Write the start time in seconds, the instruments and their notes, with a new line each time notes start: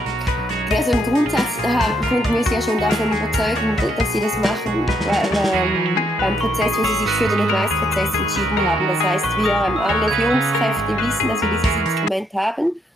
Already playing: clean electric guitar B2 F#3 A#4
0.05 picked electric bass B1, clean electric guitar F#4 A#4, snare, closed hi-hat
0.27 clean electric guitar D#4 B4, kick, closed hi-hat
0.38 picked electric bass B1
0.49 clean electric guitar F#2 F#4 C#5, snare, closed hi-hat
0.70 picked electric bass B1, clean electric guitar D#4 D#5, kick, closed hi-hat
0.92 picked electric bass A#1, clean electric guitar A#2 G#4, kick, closed hi-hat
1.15 clean electric guitar D#4, closed hi-hat
1.25 picked electric bass A#1, clean electric guitar F4
1.36 clean electric guitar A#3 G#4 A#4, snare, closed hi-hat
1.58 picked electric bass A#1, clean electric guitar F4 G#4, closed hi-hat
1.80 clean electric guitar D4 C5, kick, snare, closed hi-hat
1.91 picked electric bass D2
2.02 clean electric guitar A#2 F4 A#4, kick, closed hi-hat
2.24 picked electric bass D2, clean electric guitar D4 D5, kick, closed hi-hat
2.46 picked electric bass D#2, clean electric guitar D#3 F#4, kick, closed hi-hat
2.68 clean electric guitar D#4, closed hi-hat
2.79 picked electric bass D#2, clean electric guitar F#4
2.90 clean electric guitar F#3 G#4 A#4, snare, closed hi-hat
3.12 picked electric bass D#2, clean electric guitar F#4 G#4, snare, closed hi-hat
3.33 clean electric guitar C#4 A#4, kick, closed hi-hat
3.46 picked electric bass D#2
3.55 clean electric guitar A#2 F#4 C#5, closed hi-hat
3.77 picked electric bass C#2, clean electric guitar B3 D#5, kick, snare, closed hi-hat
3.89 clean electric guitar C#4
4.00 picked electric bass B1, clean electric guitar B2 G#4, kick, closed hi-hat
4.22 clean electric guitar F#4, closed hi-hat
4.33 picked electric bass B1
4.43 clean electric guitar F#3 G#4 A#4, snare, closed hi-hat
4.66 picked electric bass B1, clean electric guitar F#4 G#4, closed hi-hat
4.88 clean electric guitar D#4 B4, kick, snare
4.99 picked electric bass D#2, snare
5.09 clean electric guitar F#2 F#4 A#4, snare
5.23 snare
5.31 picked electric bass D#2, clean electric guitar D#4 C#5, snare
5.44 snare
5.52 picked electric bass E2, clean electric guitar E3 C#4 F#4 G#4 A#4
5.74 picked electric bass E3, clean electric guitar D#4
5.86 clean electric guitar F#4
5.96 clean electric guitar G#3 G#4
6.19 picked electric bass B1, clean electric guitar B4, glockenspiel B5
6.41 clean electric guitar A#4, glockenspiel C#6
6.62 picked electric bass B1, clean electric guitar B2 G#4
6.73 glockenspiel D#6
6.83 picked electric bass A#1, clean electric guitar G#4 C#5, glockenspiel E6
7.05 picked electric bass G#1, clean electric guitar G#2 B3 F#4 B4, glockenspiel F#6
7.27 picked electric bass G#2, clean electric guitar D#4, glockenspiel D#6
7.38 clean electric guitar F#4
7.48 clean electric guitar G#3 A#4, glockenspiel B5
7.70 picked electric bass D#2, clean electric guitar G#4
7.92 clean electric guitar B4
8.13 picked electric bass D#2, clean electric guitar D#3 G#4
8.36 picked electric bass C#2, clean electric guitar A#4 B4
8.57 picked electric bass D#2, clean electric guitar D#3 C#4 F#4 A#4
8.79 picked electric bass D#3, clean electric guitar F#4
9.00 clean electric guitar F#3 G#4
9.23 picked electric bass A#1, clean electric guitar B4, glockenspiel C#6
9.44 clean electric guitar A#4, glockenspiel D#6
9.67 picked electric bass A#1, clean electric guitar A#2 G#4
9.76 glockenspiel E6
9.86 picked electric bass D#2, clean electric guitar C#5, glockenspiel F#6
9.90 clean electric guitar A#4
10.08 picked electric bass C#2, clean electric guitar C#3 B3 B4, glockenspiel G#6
10.12 clean electric guitar D#4 B4
10.30 picked electric bass C#3, clean electric guitar D#4, glockenspiel E6
10.52 clean electric guitar G#3 A#4, glockenspiel C#6
10.77 picked electric bass G#1, clean electric guitar G#4
10.98 clean electric guitar B4
11.20 picked electric bass G#1, clean electric guitar G#2 G#4
11.42 picked electric bass E2, clean electric guitar A#4 B4
11.64 picked electric bass E2, clean electric guitar E3 C#4 F#4 G#4 A#4, kick, closed hi-hat
11.86 picked electric bass E3, clean electric guitar D#4, closed hi-hat
11.97 clean electric guitar F#4